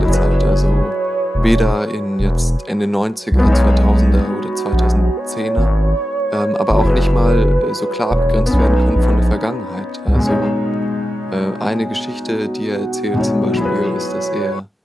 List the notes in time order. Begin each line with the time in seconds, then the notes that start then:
Already playing: D#5
0.01 F#3
0.05 F#1 E4 C#5
0.09 G#4
0.13 B4
1.35 E1
2.20 E1
3.32 C2
3.39 B3
3.43 B1 G#3
3.47 D#4
3.52 C#5
4.31 F#4
4.73 A#1
5.17 C#5
5.57 G#1
6.70 G1
6.77 F#3
6.81 F#1 E4
6.85 G#4 B4
6.90 B4
8.11 E1 C#5
8.46 B3
8.51 B1 C#4 D4 B4
8.59 D#4 C#5
8.96 A#1
10.08 C2
10.15 B2
10.19 G#3
10.23 C#4
10.27 D#4 C#5
11.91 F#4
13.13 B2 G#3
13.17 D#4 C#5
13.52 F#3
13.57 E4
13.61 G#4 C#5
13.65 B4